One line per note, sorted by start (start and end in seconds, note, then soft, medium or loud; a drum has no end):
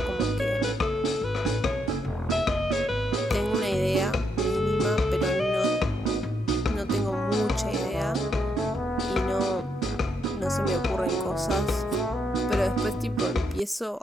0.00 0.17 D#2 medium
0.00 0.37 B4 medium
0.19 0.35 G#1 loud
0.19 0.30 B3 medium
0.19 0.30 D#4 medium
0.19 0.30 F#4 medium
0.19 0.30 B4 loud
0.19 closed hi-hat medium
0.37 0.73 A1 medium
0.37 0.62 C#5 loud
0.62 0.72 C#4 medium
0.62 0.72 E4 medium
0.62 0.72 A4 medium
0.62 0.72 B4 medium
0.62 0.72 C#5 medium
0.62 closed hi-hat medium
0.80 1.16 F#1 medium
0.80 1.26 A4 medium
0.80 kick loud
0.80 cross-stick loud
1.04 1.14 C#4 medium
1.04 1.14 E4 medium
1.04 1.14 A4 loud
1.04 1.15 C#5 loud
1.04 closed hi-hat loud
1.21 1.42 G#1 loud
1.21 1.64 B4 medium
1.35 cross-stick medium
1.45 1.60 A1 loud
1.45 1.55 C#4 medium
1.45 1.56 E4 medium
1.45 1.56 A4 medium
1.45 1.57 C#5 medium
1.45 closed hi-hat medium
1.63 1.84 B1 loud
1.63 1.87 C#5 medium
1.63 kick loud
1.63 cross-stick loud
1.87 2.02 F#1 medium
1.87 1.97 C#4 loud
1.87 1.98 E4 medium
1.87 1.98 A4 loud
1.87 1.98 C#5 loud
1.87 closed hi-hat medium
2.05 2.40 E1 loud
2.29 2.39 B3 medium
2.29 2.39 E4 loud
2.29 2.39 G#4 medium
2.29 2.40 B4 medium
2.29 2.50 E5 loud
2.29 closed hi-hat medium
2.47 2.83 F#1 medium
2.47 2.74 D#5 loud
2.47 kick loud
2.47 cross-stick loud
2.70 2.81 B3 medium
2.70 2.81 E4 medium
2.70 2.81 G#4 medium
2.70 2.82 B4 loud
2.70 2.88 C#5 loud
2.70 closed hi-hat loud
2.89 3.10 G#1 medium
2.89 3.19 B4 medium
3.12 3.28 A1 loud
3.12 3.22 B3 medium
3.12 3.23 E4 medium
3.12 3.23 G#4 loud
3.12 3.23 B4 medium
3.12 closed hi-hat medium
3.17 3.31 C#5 medium
3.30 3.66 G#1 medium
3.30 3.97 B4 medium
3.30 kick loud
3.30 cross-stick loud
3.54 3.64 B3 medium
3.54 3.64 E4 loud
3.54 3.65 G#4 loud
3.54 3.65 B4 loud
3.54 closed hi-hat medium
3.72 4.08 F#1 loud
3.95 4.05 C#4 medium
3.95 4.06 F#4 medium
3.95 4.06 A4 loud
3.95 4.06 C#5 loud
3.95 closed hi-hat medium
4.14 4.50 A1 medium
4.14 kick loud
4.14 cross-stick loud
4.38 4.48 C#4 medium
4.38 4.48 F#4 medium
4.38 5.25 A4 loud
4.38 4.49 A4 medium
4.38 4.49 C#5 loud
4.38 closed hi-hat loud
4.56 4.77 F#1 loud
4.80 4.95 A1 loud
4.80 4.90 C#4 medium
4.80 4.90 F#4 medium
4.80 4.90 A4 medium
4.80 4.91 C#5 loud
4.80 closed hi-hat medium
4.98 5.34 C#2 medium
4.98 kick loud
4.98 cross-stick loud
5.21 5.32 C#4 loud
5.21 5.32 F#4 loud
5.21 5.32 A4 loud
5.21 5.32 C#5 loud
5.21 5.42 C#5 loud
5.21 closed hi-hat medium
5.39 5.75 B1 loud
5.39 5.82 D#5 loud
5.64 5.74 B3 medium
5.64 5.74 D#4 medium
5.64 5.74 F#4 medium
5.64 5.75 B4 loud
5.64 closed hi-hat medium
5.82 6.18 G#1 loud
5.82 kick loud
5.82 cross-stick loud
6.05 6.15 B3 medium
6.05 6.16 D#4 medium
6.05 6.16 F#4 medium
6.05 6.17 B4 medium
6.05 closed hi-hat loud
6.23 6.44 A1 loud
6.48 6.63 B1 loud
6.48 6.58 B3 medium
6.48 6.58 D#4 loud
6.48 6.58 F#4 medium
6.48 6.59 B4 medium
6.48 closed hi-hat loud
6.66 6.87 D#2 loud
6.66 kick loud
6.66 cross-stick loud
6.89 7.05 G#1 loud
6.89 6.99 B3 medium
6.89 6.99 D#4 medium
6.89 7.00 F#4 medium
6.89 7.00 B4 medium
6.89 closed hi-hat medium
7.08 7.44 A1 medium
7.08 7.35 C#4 medium
7.32 7.52 B3 medium
7.32 7.41 C#4 medium
7.32 7.42 E4 medium
7.32 7.42 A4 medium
7.32 7.42 C#5 medium
7.32 closed hi-hat medium
7.49 7.85 B1 medium
7.49 7.76 A3 medium
7.49 kick medium
7.49 cross-stick loud
7.73 7.91 F#3 medium
7.73 7.83 C#4 medium
7.73 7.84 E4 medium
7.73 7.84 A4 medium
7.73 7.84 C#5 medium
7.73 closed hi-hat loud
7.91 8.27 C#2 medium
7.91 8.18 E3 medium
8.15 8.32 G#3 medium
8.15 8.25 C#4 medium
8.15 8.26 E4 medium
8.15 8.26 A4 medium
8.15 8.27 C#5 medium
8.15 closed hi-hat medium
8.33 8.54 B1 medium
8.33 8.59 G#3 medium
8.33 kick medium
8.33 cross-stick medium
8.57 8.73 F#1 medium
8.57 8.77 A3 medium
8.57 8.67 C#4 medium
8.57 8.67 E4 medium
8.57 8.68 A4 medium
8.57 8.68 C#5 medium
8.57 closed hi-hat medium
8.75 9.11 E1 loud
8.75 10.01 B3 medium
8.98 9.08 B3 medium
8.98 9.09 E4 medium
8.98 9.09 G#4 medium
8.98 9.09 B4 medium
8.98 closed hi-hat medium
9.16 9.53 G#1 medium
9.16 kick medium
9.16 cross-stick loud
9.39 9.50 B3 medium
9.39 9.51 E4 medium
9.39 9.51 G#4 medium
9.39 9.51 B4 medium
9.39 closed hi-hat loud
9.59 9.80 F#1 medium
9.82 9.98 G#1 medium
9.82 9.92 B3 medium
9.82 9.93 E4 medium
9.82 9.93 G#4 medium
9.82 9.93 B4 loud
9.82 closed hi-hat medium
9.99 10.21 F#1 medium
9.99 kick medium
9.99 cross-stick loud
10.23 10.41 E1 medium
10.23 10.34 B3 medium
10.23 10.35 E4 medium
10.23 10.35 G#4 medium
10.23 10.35 B4 medium
10.23 closed hi-hat medium
10.42 10.78 F#1 loud
10.42 10.69 C#4 loud
10.65 10.88 B3 medium
10.65 10.76 C#4 medium
10.65 10.76 F#4 medium
10.65 10.77 A4 medium
10.65 10.77 C#5 medium
10.65 closed hi-hat medium
10.84 11.20 E1 medium
10.84 11.12 A3 medium
10.84 kick loud
10.84 cross-stick loud
11.06 11.18 C#4 medium
11.06 11.18 F#4 medium
11.06 11.18 A4 loud
11.06 11.19 C#5 medium
11.06 closed hi-hat loud
11.11 11.27 F#3 medium
11.25 11.47 F#1 medium
11.25 11.54 E3 medium
11.49 11.65 C#2 loud
11.49 11.99 G#3 medium
11.49 11.60 C#4 medium
11.49 11.61 F#4 medium
11.49 11.61 A4 medium
11.49 11.61 C#5 medium
11.49 cross-stick medium
11.49 closed hi-hat medium
11.68 11.89 B1 medium
11.68 kick loud
11.68 cross-stick medium
11.91 12.07 A1 medium
11.91 12.02 C#4 medium
11.91 12.03 F#4 loud
11.91 12.03 A4 medium
11.91 12.03 C#5 medium
11.91 closed hi-hat medium
11.98 12.15 A3 loud
12.09 12.46 B1 medium
12.14 13.38 B3 loud
12.34 12.44 B3 medium
12.34 12.45 D#4 medium
12.34 12.45 F#4 medium
12.34 12.45 B4 medium
12.34 closed hi-hat medium
12.52 12.88 G#1 loud
12.52 kick loud
12.52 cross-stick loud
12.76 12.86 B3 medium
12.76 12.87 D#4 medium
12.76 12.87 F#4 medium
12.76 12.87 B4 loud
12.76 closed hi-hat loud
12.94 13.15 A1 medium
13.17 13.34 B1 medium
13.17 13.28 B3 medium
13.17 13.28 D#4 medium
13.17 13.29 F#4 medium
13.17 13.29 B4 medium
13.17 cross-stick medium
13.17 closed hi-hat loud
13.36 13.57 D#2 medium
13.36 kick loud
13.36 cross-stick medium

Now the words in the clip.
como que. tengo una idea mínima, pero no. no tengo mucha idea y no. no se me ocurren cosas. Pero después, tipo, empiezo